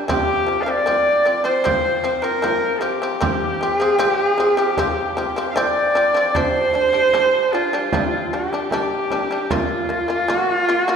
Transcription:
0.08 0.40 F3 medium
0.08 0.41 C4 loud
0.08 0.64 G4 loud
0.08 frame drum medium
0.47 0.64 F3 medium
0.47 0.64 C4 medium
0.47 frame drum soft
0.63 0.83 F3 medium
0.63 0.71 F5 medium
0.68 0.84 C4 medium
0.68 1.44 D5 loud
0.86 1.18 F3 medium
0.86 1.19 C4 medium
0.86 frame drum medium
1.25 1.42 F3 medium
1.25 1.42 C4 medium
1.25 frame drum soft
1.44 1.61 F3 medium
1.44 1.61 C4 medium
1.44 2.24 C5 loud
1.64 1.97 F3 medium
1.64 1.97 C4 loud
1.64 frame drum medium
2.04 2.20 F3 medium
2.04 2.21 C4 medium
2.22 2.39 F3 medium
2.22 2.40 C4 medium
2.22 2.82 A#4 loud
2.42 2.75 F3 medium
2.42 2.75 C4 loud
2.42 frame drum medium
2.80 2.98 F3 medium
2.80 2.98 C4 medium
2.80 3.75 G4 loud
2.80 frame drum soft
3.02 3.18 F3 medium
3.02 3.19 C4 medium
3.21 3.53 F3 loud
3.21 3.53 C4 loud
3.21 frame drum medium
3.60 3.77 F3 medium
3.60 3.78 C4 medium
3.60 frame drum soft
3.75 4.01 G#4 loud
3.80 3.96 F3 medium
3.80 3.97 C4 medium
3.99 4.31 F3 loud
3.99 4.32 C4 loud
3.99 4.29 G4 loud
3.99 frame drum medium
4.29 4.55 G#4 loud
4.38 4.55 F3 medium
4.38 4.56 C4 medium
4.38 frame drum soft
4.55 4.74 F3 medium
4.55 4.75 C4 medium
4.55 5.49 G4 loud
4.77 5.10 F3 loud
4.77 5.10 C4 loud
4.77 frame drum medium
5.17 5.33 F3 medium
5.17 5.34 C4 medium
5.17 frame drum soft
5.36 5.53 F3 medium
5.36 5.54 C4 medium
5.51 5.58 F5 medium
5.56 5.88 F3 loud
5.56 5.89 C4 loud
5.56 6.37 D5 medium
5.56 frame drum medium
5.95 6.12 F3 medium
5.95 6.12 C4 medium
5.95 frame drum soft
6.14 6.31 F3 medium
6.14 6.32 C4 medium
6.35 6.67 G3 medium
6.35 6.68 D4 loud
6.35 7.55 C5 loud
6.35 frame drum medium
6.74 6.90 G3 medium
6.74 6.91 D4 medium
6.93 7.10 G3 medium
6.93 7.10 D4 medium
6.93 frame drum soft
7.13 7.46 G3 medium
7.13 7.46 D4 loud
7.13 frame drum medium
7.53 7.69 G3 medium
7.53 7.70 D4 medium
7.53 8.35 F4 medium
7.73 7.89 G3 medium
7.73 7.90 D4 medium
7.92 8.25 G3 medium
7.92 8.25 D4 medium
7.92 frame drum medium
8.32 8.49 G3 medium
8.32 8.49 D4 medium
8.32 8.72 G4 medium
8.32 frame drum soft
8.53 8.68 G3 medium
8.53 8.69 D4 medium
8.53 frame drum soft
8.71 9.03 G3 medium
8.71 9.04 D4 loud
8.71 9.54 G4 medium
8.71 frame drum medium
9.10 9.27 G3 medium
9.10 9.27 D4 medium
9.10 frame drum medium
9.31 9.46 G3 medium
9.31 9.47 D4 medium
9.50 9.82 A#3 medium
9.50 9.82 F4 loud
9.50 10.35 F4 loud
9.50 frame drum medium
9.89 10.05 A#3 medium
9.89 10.06 F4 medium
10.08 10.24 A#3 medium
10.08 10.25 F4 medium
10.08 frame drum soft
10.28 10.60 A#3 medium
10.28 10.61 F4 loud
10.28 frame drum medium
10.35 10.58 F#4 loud
10.58 10.82 F4 loud
10.69 10.84 A#3 medium
10.69 10.85 F4 medium
10.82 10.96 F#4 loud
10.88 10.96 A#3 medium
10.88 10.96 F4 loud

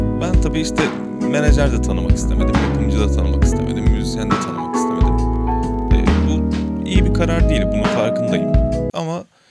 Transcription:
0.00 0.74 G#1 medium
0.00 0.82 G#3 medium
0.00 0.83 B3 medium
0.00 0.83 D#4 medium
0.00 0.84 F#4 medium
0.00 0.84 B4 loud
0.33 kick medium
0.33 closed hi-hat medium
0.79 snare loud
0.79 clap medium
0.79 closed hi-hat medium
1.20 2.01 G#3 medium
1.20 2.02 B3 medium
1.20 2.02 D#4 medium
1.20 2.03 F#4 medium
1.20 2.03 B4 medium
1.20 closed hi-hat medium
1.48 2.06 B1 medium
1.48 kick medium
1.66 closed hi-hat medium
2.10 2.52 A1 medium
2.10 kick loud
2.10 closed hi-hat medium
2.37 2.52 G#3 medium
2.37 2.54 B3 medium
2.37 2.55 D#4 medium
2.37 2.55 F#4 medium
2.37 2.56 C#5 loud
2.53 3.38 C#2 medium
2.53 3.29 G#3 medium
2.53 3.30 C#4 medium
2.53 3.30 D4 medium
2.53 3.31 F4 medium
2.53 snare loud
2.53 clap medium
2.53 closed hi-hat medium
2.57 2.64 A#4 medium
2.63 3.34 B4 loud
2.98 closed hi-hat medium
3.42 4.27 F#1 loud
3.42 4.37 B3 medium
3.42 4.37 E4 medium
3.42 4.38 F#4 medium
3.42 3.45 G#4 medium
3.42 kick loud
3.42 closed hi-hat medium
3.46 3.52 G#4 medium
3.52 4.41 A4 loud
3.86 kick medium
3.86 closed hi-hat medium
4.30 4.57 C#6 medium
4.30 4.57 E6 medium
4.30 snare loud
4.30 clap medium
4.30 closed hi-hat medium
4.58 4.74 G#5 medium
4.58 4.74 B5 medium
4.73 5.55 B3 medium
4.73 5.55 E4 medium
4.73 5.56 F#4 medium
4.73 5.54 G#4 medium
4.73 5.56 A4 medium
4.73 5.01 A5 medium
4.73 5.01 C#6 medium
4.73 closed hi-hat medium
5.01 5.59 A1 medium
5.01 5.45 G#5 medium
5.01 5.45 B5 medium
5.01 kick medium
5.18 closed hi-hat medium
5.47 6.05 F#5 medium
5.47 6.04 A5 medium
5.63 6.05 G#1 medium
5.63 closed hi-hat medium
5.90 6.07 G#3 medium
5.90 6.07 B3 medium
5.90 6.08 E4 medium
5.90 6.08 F#4 medium
5.90 6.09 A4 medium
5.90 kick medium
6.06 6.92 D#2 loud
6.06 6.82 G3 medium
6.06 6.82 A#3 medium
6.06 6.83 C#4 medium
6.06 6.83 D#4 medium
6.06 6.84 A#4 medium
6.06 snare loud
6.06 clap medium
6.06 closed hi-hat medium
6.51 snare soft
6.51 closed hi-hat medium
6.94 7.80 G#1 loud
6.94 7.89 F#3 medium
6.94 7.89 G#3 medium
6.94 7.90 B3 medium
6.94 7.90 D#4 medium
6.94 7.90 G#4 loud
6.94 kick loud
6.94 closed hi-hat medium
7.39 7.83 D#5 medium
7.39 kick medium
7.39 closed hi-hat medium
7.85 8.30 D#5 loud
7.85 snare loud
7.85 clap medium
7.85 closed hi-hat medium
8.27 8.90 D#3 medium
8.27 8.90 F#3 medium
8.27 8.90 G#3 medium
8.27 8.90 B3 medium
8.27 8.90 G#4 medium
8.27 8.74 E5 loud
8.27 closed hi-hat medium
8.54 8.90 B1 medium
8.54 kick medium
8.72 8.90 B4 medium
8.72 closed hi-hat medium

